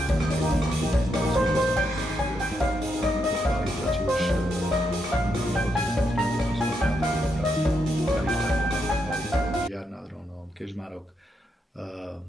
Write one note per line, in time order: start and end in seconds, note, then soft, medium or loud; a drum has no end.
0.00 1.32 G5 medium
0.09 0.68 D#2 loud
0.09 kick loud
0.09 closed hi-hat medium
0.09 cowbell medium
0.20 cross-stick medium
0.28 0.36 A#3 medium
0.28 0.37 D#4 medium
0.28 0.37 G4 medium
0.28 closed hi-hat medium
0.28 cowbell medium
0.40 0.65 A#3 medium
0.40 0.66 D#4 medium
0.40 0.66 G4 medium
0.40 closed hi-hat medium
0.51 kick medium
0.51 closed hi-hat medium
0.51 cowbell medium
0.62 cross-stick medium
0.71 0.83 D#2 medium
0.71 closed hi-hat medium
0.81 1.12 A#1 medium
0.81 1.01 A#3 medium
0.81 1.01 D#4 medium
0.81 1.02 G4 medium
0.81 closed hi-hat medium
0.93 kick loud
0.93 closed hi-hat medium
0.93 cowbell loud
1.12 1.44 A#1 medium
1.12 1.20 A#3 medium
1.12 1.20 D#4 medium
1.12 1.21 G4 medium
1.12 cross-stick medium
1.12 closed hi-hat medium
1.12 cowbell medium
1.24 1.43 A#3 loud
1.24 1.44 D#4 medium
1.24 1.44 G4 loud
1.24 closed hi-hat medium
1.34 1.55 C5 medium
1.34 kick medium
1.34 closed hi-hat medium
1.34 cowbell medium
1.46 1.56 D#2 medium
1.46 cross-stick medium
1.54 1.76 A#1 medium
1.54 1.76 A#3 medium
1.54 1.76 D#4 medium
1.54 1.77 G4 medium
1.54 1.78 C5 medium
1.54 closed hi-hat medium
1.66 closed hi-hat medium
1.77 2.07 G#1 medium
1.77 2.20 G5 medium
1.77 kick medium
1.77 crash medium
1.77 cowbell loud
1.97 2.04 C4 medium
1.97 2.05 D#4 medium
1.97 2.05 G#4 medium
1.97 cross-stick medium
1.97 closed hi-hat medium
2.08 2.48 G#1 medium
2.08 2.39 C4 medium
2.08 2.40 D#4 medium
2.08 2.40 G#4 medium
2.08 closed hi-hat medium
2.19 2.41 G#5 medium
2.19 kick medium
2.19 closed hi-hat medium
2.19 cowbell medium
2.39 2.62 G5 medium
2.39 closed hi-hat medium
2.51 3.31 G#2 medium
2.51 closed hi-hat soft
2.59 2.74 C4 medium
2.59 2.74 D#4 medium
2.59 2.74 G4 medium
2.59 3.04 F5 medium
2.59 kick loud
2.59 closed hi-hat medium
2.59 cowbell medium
2.81 2.88 C4 medium
2.81 2.89 D#4 medium
2.81 2.89 G#4 medium
2.81 closed hi-hat medium
2.93 3.12 C4 medium
2.93 3.12 D#4 medium
2.93 3.13 G#4 medium
2.93 closed hi-hat medium
3.03 3.23 D#5 medium
3.03 kick medium
3.03 cross-stick medium
3.03 closed hi-hat medium
3.03 cowbell medium
3.24 3.45 C4 medium
3.24 3.45 D#4 medium
3.24 3.46 G#4 medium
3.24 3.46 D#5 medium
3.24 closed hi-hat medium
3.35 cross-stick medium
3.35 closed hi-hat medium
3.45 3.75 F1 medium
3.45 3.89 F5 medium
3.45 kick loud
3.45 closed hi-hat medium
3.45 cowbell medium
3.65 3.73 C4 medium
3.65 3.73 F4 medium
3.65 3.73 G#4 medium
3.65 cross-stick medium
3.65 closed hi-hat medium
3.77 4.16 F1 medium
3.77 4.08 C4 medium
3.77 4.08 F4 medium
3.77 4.09 G#4 medium
3.77 closed hi-hat medium
3.86 4.08 D#5 medium
3.86 kick medium
3.86 closed hi-hat medium
3.86 cowbell medium
4.08 4.47 C5 medium
4.08 closed hi-hat medium
4.20 5.00 F2 medium
4.20 closed hi-hat medium
4.29 4.42 C4 medium
4.29 4.42 F4 medium
4.29 4.43 G#4 medium
4.29 kick loud
4.29 closed hi-hat medium
4.29 cowbell medium
4.49 4.56 C4 medium
4.49 4.57 F4 medium
4.49 4.57 G#4 medium
4.49 closed hi-hat medium
4.60 4.80 C4 medium
4.60 4.80 F4 medium
4.60 4.80 A#4 medium
4.60 closed hi-hat medium
4.71 5.15 D#5 medium
4.71 kick medium
4.71 cross-stick medium
4.71 closed hi-hat medium
4.71 cowbell medium
4.91 5.13 C4 medium
4.91 5.13 F4 medium
4.91 5.13 G#4 medium
4.91 closed hi-hat medium
5.04 cross-stick medium
5.04 closed hi-hat medium
5.12 5.43 A#1 medium
5.12 5.56 F5 medium
5.12 kick loud
5.12 closed hi-hat medium
5.12 cowbell medium
5.33 5.40 A#3 medium
5.33 5.41 D4 medium
5.33 5.41 F4 medium
5.33 cross-stick medium
5.33 closed hi-hat medium
5.44 5.84 A#1 medium
5.44 5.76 A#3 medium
5.44 5.76 D4 medium
5.44 5.76 F4 medium
5.44 closed hi-hat medium
5.55 5.65 G5 medium
5.55 kick medium
5.55 closed hi-hat medium
5.55 cowbell medium
5.75 6.19 G#5 loud
5.75 closed hi-hat medium
5.88 6.68 A#2 medium
5.88 closed hi-hat soft
5.96 6.10 A#3 medium
5.96 6.10 D4 medium
5.96 6.11 G4 medium
5.96 kick loud
5.96 closed hi-hat medium
5.96 cowbell medium
6.17 6.24 A#3 medium
6.17 6.25 D4 medium
6.17 6.25 G#4 medium
6.17 6.57 A#5 medium
6.17 closed hi-hat medium
6.29 6.48 A#3 medium
6.29 6.48 D4 medium
6.29 6.49 G#4 medium
6.29 closed hi-hat soft
6.39 kick medium
6.39 cross-stick medium
6.39 closed hi-hat soft
6.39 cowbell medium
6.59 6.81 A#3 medium
6.59 6.81 D4 medium
6.59 6.82 F4 medium
6.59 6.80 G#5 medium
6.59 closed hi-hat medium
6.72 cross-stick medium
6.72 closed hi-hat medium
6.81 7.11 D#2 medium
6.81 7.03 G5 medium
6.81 kick loud
6.81 closed hi-hat medium
6.81 cowbell medium
7.01 7.09 A#3 medium
7.01 7.09 D#4 medium
7.01 7.09 G4 medium
7.01 7.42 F5 medium
7.01 cross-stick medium
7.01 closed hi-hat medium
7.12 7.53 D#2 medium
7.12 7.44 A#3 medium
7.12 7.44 D#4 medium
7.12 7.44 G4 medium
7.12 closed hi-hat medium
7.23 kick medium
7.23 closed hi-hat medium
7.23 cowbell medium
7.44 8.03 D#5 medium
7.44 closed hi-hat medium
7.56 8.04 D#3 medium
7.56 closed hi-hat soft
7.65 7.79 A#3 medium
7.65 7.79 D#4 medium
7.65 7.79 F4 medium
7.65 kick loud
7.65 closed hi-hat medium
7.65 cowbell medium
7.86 7.93 A#3 medium
7.86 7.93 D#4 medium
7.86 7.93 G4 medium
7.86 closed hi-hat medium
7.97 8.17 A#3 medium
7.97 8.17 D#4 medium
7.97 8.17 F4 medium
7.97 closed hi-hat medium
8.07 8.26 C2 medium
8.07 8.29 C#5 medium
8.07 kick medium
8.07 cross-stick medium
8.07 closed hi-hat medium
8.07 cowbell medium
8.27 8.47 A#1 medium
8.27 8.49 A#3 medium
8.27 8.50 D#4 medium
8.27 8.50 F4 medium
8.27 8.34 G5 medium
8.27 closed hi-hat medium
8.36 8.42 G5 medium
8.40 8.50 G5 medium
8.40 cross-stick medium
8.40 closed hi-hat medium
8.49 8.79 G#1 medium
8.49 8.58 G5 medium
8.49 kick loud
8.49 closed hi-hat medium
8.49 cowbell medium
8.59 8.64 G5 medium
8.65 8.71 G5 medium
8.71 8.78 C4 medium
8.71 8.78 D#4 medium
8.71 8.78 G#4 medium
8.71 8.82 G5 medium
8.71 cross-stick medium
8.71 closed hi-hat medium
8.82 9.20 G#1 medium
8.82 9.13 C4 medium
8.82 9.13 D#4 medium
8.82 9.13 G#4 medium
8.82 closed hi-hat medium
8.89 9.12 G#5 medium
8.89 kick medium
8.89 closed hi-hat medium
8.89 cowbell medium
9.10 9.33 G5 medium
9.10 closed hi-hat medium
9.24 9.68 G#2 medium
9.24 closed hi-hat medium
9.32 9.47 C4 medium
9.32 9.47 D#4 medium
9.32 9.48 G4 medium
9.32 9.52 F5 medium
9.32 kick loud
9.32 closed hi-hat medium
9.32 cowbell medium
9.54 9.61 C4 medium
9.54 9.62 D#4 medium
9.54 9.62 F4 medium
9.54 9.63 F5 medium
9.54 closed hi-hat medium
9.65 closed hi-hat medium